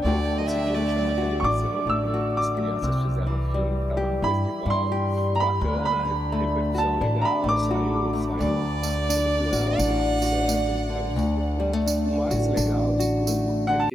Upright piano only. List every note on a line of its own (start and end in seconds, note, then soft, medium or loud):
1.40 1.45 C#6 medium
1.44 1.89 D6 medium
1.89 2.35 E6 medium
2.37 3.72 D6 medium
4.24 4.68 B5 medium
4.70 5.37 C6 medium
5.36 5.41 A#5 medium
5.40 5.84 B5 medium
5.85 6.75 B5 medium
6.78 7.23 A5 medium
7.21 7.28 A#5 medium
7.21 7.47 B5 medium
7.49 8.38 D6 loud
13.67 13.81 F#5 medium
13.80 13.90 A5 medium